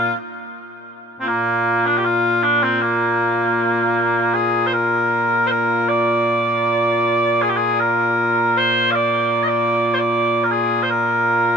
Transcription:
Already playing: A#2 A#3 F4
1.20 A#2 A#3 C4 F4
1.28 A#3
1.86 D4
1.97 G4
2.05 F4
2.43 D4
2.63 C4
2.81 A#3
4.34 G#4
4.67 C5
4.73 A#4
5.47 A#4 C5
5.88 D5
7.42 G#4
7.49 G4
7.56 G#4
7.80 A#4
8.57 C5
8.91 D5 F5
9.43 D#5
9.47 D5
9.94 C5
9.99 D5
10.44 A#4
10.51 G#4
10.83 C5
10.90 A#4

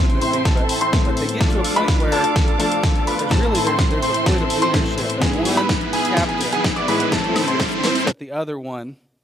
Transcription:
Already playing: A1 A2 E3 A3 C4 E4 A4 C5 E5 C6, riser
0.10 closed hi-hat
0.21 A1 C4 E4 C5 C6, open hi-hat
0.33 closed hi-hat
0.45 A1 C4 E4 A4 A5, kick, snare, closed hi-hat
0.57 closed hi-hat
0.69 open hi-hat
0.81 A1 C4 E4 C5 C6, closed hi-hat
0.92 A2 E3 A3 C4 A4, kick, snare, closed hi-hat
1.05 closed hi-hat
1.17 open hi-hat
1.29 closed hi-hat
1.39 D2 F3 A3 D4 F4 A4 D5 F5 A5 D6, kick, snare, closed hi-hat
1.53 closed hi-hat
1.64 open hi-hat
1.76 D2 D4 F4 B4 B5, closed hi-hat
1.88 kick, snare, closed hi-hat
2.00 closed hi-hat
2.12 D2 D4 F4 A4 A5, open hi-hat
2.24 closed hi-hat
2.36 kick, snare, closed hi-hat
2.48 D2 D4 F4 A4 A5, closed hi-hat
2.58 D2 F3 A3 D4 F4 A4 A5, open hi-hat
2.72 closed hi-hat
2.83 kick, snare, closed hi-hat
2.95 closed hi-hat
3.07 D2 D4 F4 B4 B5, open hi-hat
3.19 closed hi-hat
3.30 A1 A2 E3 A3 C4 E4 A4 C5 E5 A5 C6, kick, snare, closed hi-hat
3.43 closed hi-hat
3.55 open hi-hat
3.67 A1 C4 E4 C5 C6, closed hi-hat
3.79 kick, snare, closed hi-hat
3.91 closed hi-hat
4.02 A1 C4 E4 C5 C6, open hi-hat
4.14 closed hi-hat
4.26 A1 C4 E4 A4 A5, kick, snare, closed hi-hat
4.38 closed hi-hat
4.50 open hi-hat
4.62 A1 C4 E4 C5 C6, closed hi-hat
4.73 A2 E3 A3 C4 A4, kick, snare, closed hi-hat
4.86 closed hi-hat
4.98 open hi-hat
5.10 closed hi-hat
5.20 G#1 G#2 E3 G#3 B3 E4 G#4 B4 G#5 B5, kick, snare, closed hi-hat
5.33 closed hi-hat
5.45 open hi-hat
5.57 G#1 B3 E4 B4 B5, closed hi-hat
5.69 kick, snare, closed hi-hat
5.81 closed hi-hat
5.93 G#1 B3 E4 G#4 G#5, open hi-hat
6.05 closed hi-hat
6.17 kick, snare, closed hi-hat
6.29 G#1 B3 E4 G#4 G#5, closed hi-hat
6.41 open hi-hat
6.53 G#1 B3 E4 G#4 G#5, closed hi-hat
6.64 kick, snare, closed hi-hat
6.76 G#2 B3 E4 D5 D6, closed hi-hat
6.88 G#2 A2 E3 G#3 B3 E4 G#4 B4 B5, open hi-hat
7.00 closed hi-hat
7.11 A1 A2 E3 A3 C4 E4 A4 C5 E5 A5 C6, kick, snare, closed hi-hat
7.24 closed hi-hat
7.36 snare, open hi-hat, high woodblock
7.48 A1 C4 E4 C5 C6, closed hi-hat
7.60 kick, snare, closed hi-hat
7.72 closed hi-hat
7.83 A1 C4 E4 C5 C6, snare, open hi-hat
7.95 closed hi-hat
8.06 A2 E3 A3 C4 E4 A4 A5, kick, snare, closed hi-hat

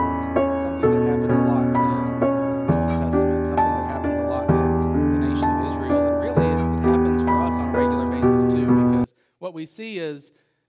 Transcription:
Already playing: E2 C#4 A4 C#5 B5
0.36 C#4 C#5
0.83 B2 A4
1.29 B2 C#4
1.75 B5
2.21 C#4 C#5
2.68 E2 D5
3.13 D4 G4
3.57 A5
4.04 D4 D5
4.48 E2 G4
4.94 D3
5.42 A5
5.90 D4 D5
6.36 E2 B4
6.84 B3 G4
7.27 B5
7.74 B3 B4
8.22 B2 G4
8.68 B2 B3

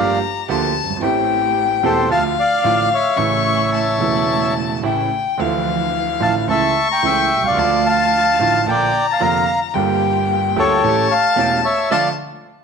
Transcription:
Already playing: G1 G2 F3 A#3 D4 F4 G4 D5 F5 A#5
0.49 D2 D3 F3 A#3 D4 F4 G4 A5
0.83 F#1
0.90 G1
0.96 G#1 E3
1.01 A1 A2 A3 C4 G4 G5
1.83 E1 E2 E3 A3 C4 G4 A4 C5
2.10 D2 D3 F3 A3 D4 F4 F5 A5
2.39 D5 F5
2.63 A1 A2 D3 F3 A3 D4 F4
2.94 C#5 E5
3.16 A1 A2 C#3 E3 A3 C#4 E4 C#6
3.20 E4
3.74 A5
3.98 E1 E2 C#3 E3 A3 C#4 E4
4.83 A1 A2 C#3 E3 A3 C#4 E4 G5
5.38 D2 D3 E3 F3 A3 D4 F5
5.42 E3
6.20 A1 A2 D3 F3 A3 D4 E4 F5 A5
6.48 C#2 C#3 E3 A3 C#4 E4 E5 A5 C#6
6.91 G5 A#5
7.03 C#2 C#3 E3 A3 C#4 E4 E5 G5
7.37 B1
7.43 C2 F5
7.48 C#2 D5
7.55 D2 D3 F3 A3 A5
7.59 D4 F4
7.86 F5 A5
8.39 A1 A2 D3 F3 A3 D4 F4
8.67 A#1 A#2 D3 F3 A#3 D4 F4 G5 A#5
8.71 D5
9.11 F5 A5
9.20 F1 F2 D3 F3 A#3 D4 F4 F5 A#5
9.74 G1 G2 D3 G3 A#3 F4 G4 G5
10.56 D2 D3 G3 A#3 F4 G4 A4 C#5
10.83 A1 A2 E3 A3 C#4 G4 A5
11.11 F5 A5
11.36 E1 E2 E3 A3 C#4 G4
11.65 C#5 E5
11.91 D3 F3 A3 D4 F4 D5 F5 A5

